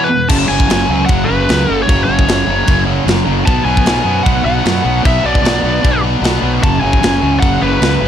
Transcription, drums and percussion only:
0.29 kick, crash
0.60 kick
0.70 snare, crash
1.08 kick, crash
1.49 snare, crash
1.89 kick, crash
2.19 kick
2.28 snare, crash
2.67 kick, crash
3.08 snare, crash
3.47 kick, crash
3.77 kick
3.86 snare, crash
4.26 kick, crash
4.66 snare, crash
5.05 kick, crash
5.35 kick
5.45 snare, crash
5.85 kick, crash
6.24 snare, crash
6.63 kick, crash
6.93 kick
7.03 snare, crash
7.42 kick, crash
7.82 snare, crash

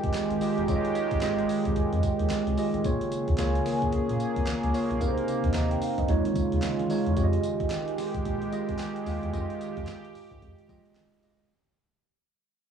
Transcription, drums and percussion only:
0.04 kick, closed hi-hat
0.14 snare, clap, closed hi-hat, tambourine
0.30 closed hi-hat
0.41 open hi-hat, tambourine
0.58 closed hi-hat
0.68 kick, closed hi-hat, tambourine
0.85 closed hi-hat
0.95 closed hi-hat, tambourine
1.11 kick, closed hi-hat
1.21 snare, clap, closed hi-hat, tambourine
1.38 closed hi-hat
1.49 open hi-hat, tambourine
1.65 kick, closed hi-hat
1.76 kick, closed hi-hat
1.93 closed hi-hat
2.03 kick, closed hi-hat, tambourine
2.19 closed hi-hat
2.30 snare, clap, closed hi-hat, tambourine
2.47 closed hi-hat
2.57 open hi-hat, tambourine
2.74 closed hi-hat
2.84 kick, closed hi-hat, tambourine
3.01 closed hi-hat
3.12 closed hi-hat, tambourine
3.28 kick, closed hi-hat
3.38 snare, clap, closed hi-hat, tambourine
3.55 closed hi-hat
3.66 snare, open hi-hat, tambourine
3.82 kick, closed hi-hat
3.92 kick, closed hi-hat
4.09 closed hi-hat
4.20 closed hi-hat, tambourine
4.36 kick, closed hi-hat
4.46 snare, clap, closed hi-hat, tambourine
4.63 closed hi-hat
4.74 open hi-hat, tambourine
4.91 closed hi-hat
5.01 kick, closed hi-hat, tambourine
5.18 closed hi-hat
5.28 closed hi-hat, tambourine
5.44 kick, closed hi-hat
5.54 snare, clap, closed hi-hat, tambourine
5.71 closed hi-hat
5.82 open hi-hat, tambourine
5.98 kick, closed hi-hat
6.08 kick, closed hi-hat
6.25 closed hi-hat
6.35 kick, closed hi-hat, tambourine
6.52 closed hi-hat
6.62 snare, clap, closed hi-hat, tambourine
6.79 closed hi-hat
6.90 open hi-hat, tambourine
7.06 closed hi-hat
7.17 kick, closed hi-hat, tambourine
7.33 closed hi-hat
7.43 closed hi-hat, tambourine
7.60 kick, closed hi-hat
7.70 snare, clap, closed hi-hat, tambourine
7.88 closed hi-hat
7.98 snare, open hi-hat, tambourine
8.15 kick, closed hi-hat
8.25 kick, closed hi-hat
8.42 closed hi-hat
8.52 closed hi-hat, tambourine
8.69 kick, closed hi-hat
8.79 snare, clap, closed hi-hat, tambourine
8.96 closed hi-hat
9.06 open hi-hat, tambourine
9.23 closed hi-hat
9.33 kick, closed hi-hat, tambourine
9.50 closed hi-hat
9.61 closed hi-hat, tambourine
9.77 kick, closed hi-hat
9.87 snare, clap, closed hi-hat, tambourine
10.05 closed hi-hat
10.15 open hi-hat, tambourine
10.31 kick
10.42 kick, closed hi-hat
10.58 closed hi-hat
10.69 kick, closed hi-hat, tambourine
10.85 closed hi-hat
10.95 snare, clap, closed hi-hat, tambourine
11.12 closed hi-hat
11.23 open hi-hat, tambourine
11.39 closed hi-hat

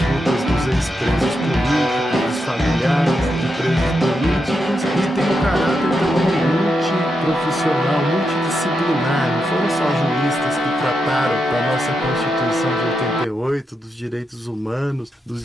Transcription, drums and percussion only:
0.01 kick, crash
0.25 snare, crash
0.48 kick, crash
0.72 kick, crash
0.98 crash
1.08 kick
1.20 snare, crash
1.42 crash
1.54 kick
1.65 crash
1.89 crash
2.13 snare, crash
2.36 crash
2.59 kick, crash
2.82 crash
3.06 snare, crash
3.18 kick
3.30 crash
3.43 snare
3.54 crash
3.77 kick, crash
4.01 snare, crash
4.24 kick, crash
4.48 snare
4.59 snare
4.84 snare
4.95 snare
5.19 snare
5.29 snare
5.42 kick
5.54 snare
5.67 snare
5.91 snare
6.02 snare
6.15 snare
6.27 snare

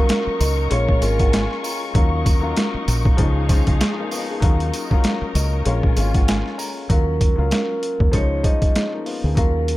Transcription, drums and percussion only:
0.09 snare, closed hi-hat
0.41 closed hi-hat, tambourine
0.71 closed hi-hat
0.89 kick
1.02 closed hi-hat, tambourine
1.19 kick, closed hi-hat
1.33 snare, closed hi-hat
1.51 snare
1.64 open hi-hat, tambourine
1.95 kick, closed hi-hat
2.26 kick, closed hi-hat, tambourine
2.57 snare, closed hi-hat
2.88 closed hi-hat, tambourine
3.05 kick
3.18 kick, closed hi-hat
3.49 kick, closed hi-hat, tambourine
3.67 kick, closed hi-hat
3.81 snare, closed hi-hat
4.11 open hi-hat, tambourine
4.42 kick, closed hi-hat
4.60 closed hi-hat
4.74 closed hi-hat, tambourine
4.91 kick
5.04 snare, closed hi-hat
5.35 closed hi-hat, tambourine
5.66 closed hi-hat
5.83 kick
5.96 closed hi-hat, tambourine
6.14 kick, closed hi-hat
6.28 snare, closed hi-hat
6.46 snare
6.59 open hi-hat, tambourine
6.90 kick, closed hi-hat
7.21 kick, closed hi-hat
7.51 snare, closed hi-hat
7.83 closed hi-hat
8.00 kick
8.13 kick, closed hi-hat
8.44 kick, closed hi-hat
8.62 kick, closed hi-hat
8.76 snare, closed hi-hat
9.06 open hi-hat
9.37 kick, closed hi-hat
9.68 closed hi-hat

